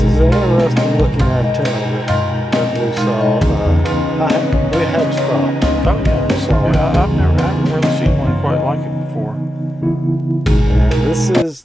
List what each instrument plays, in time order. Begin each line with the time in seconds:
Already playing: tine electric piano B2 G#3 D#4, music box G#4, string machine G5 A#5
0.13 sub bass B1, tabla na
0.32 music box A#4, ride, tabla na
0.56 snare, tabla na
0.76 music box D#5, snare, ride, tabla na
1.00 music box B4, kick, tabla na, tabla ge
1.19 kick, ride, tabla na, tabla ge
1.44 music box D#5, tabla na
1.64 music box B4, ride, tabla na
1.87 tabla na
2.08 music box D#5, ride, tabla na, tabla ge
2.33 tabla na
2.52 music box D#5, snare, ride, tabla na
2.75 music box A#4, ride, tabla na
2.97 tine electric piano B2 G#3 D#4, ride, tabla na
3.21 music box D#5, tabla na
3.39 sub bass C#2, tine electric piano C#3 E3 B3 D#4, string machine C#4 B4 D#5, music box G#4, kick, ride, tabla na
3.65 sub bass E2, tabla na
3.85 music box B4, ride, tabla na
4.08 tabla na
4.29 music box D#5, snare, ride, tabla na
4.52 music box C#5, kick, tabla na
4.73 ride, tabla na, tabla ge
4.97 music box D#5, snare, tabla na
5.17 music box C#5, ride, tabla na
5.41 tabla na
5.62 sub bass C#2, music box D#5, snare, ride, tabla na
5.85 kick, tabla na
6.05 music box D#5, kick, ride, tabla na
6.30 music box B4, snare, ride, tabla na, tabla ge
6.50 tine electric piano C#3 E3 B3 D#4, kick, tabla na
6.73 music box D#5, kick, ride, tabla na
6.94 sub bass C#2, tine electric piano C#3 E3 B3 D#4, music box G#4, kick, ride, tabla na
7.18 sub bass E2, tabla na
7.38 music box B4, ride, tabla na
7.62 snare, tabla na
7.82 music box D#5, snare, ride, tabla na
8.05 music box C#5, kick, tabla na, tabla ge
8.27 tabla na, tabla ge
8.50 music box D#5, tabla na
9.82 tine electric piano C#3 E3 B3 E4
10.46 sub bass G#1, tine electric piano B2 G#3 D#4, music box G#4, string machine G#4 A#5, kick, ride
10.71 sub bass B1
10.91 music box A#4, ride
11.35 music box D#5, snare, ride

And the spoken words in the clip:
is an interesting looking antenna that that we saw. Uh, I ha- we had to stop. Oh yeah, we saw yeah. it. I've never, I haven't really seen one quite like it before. And this is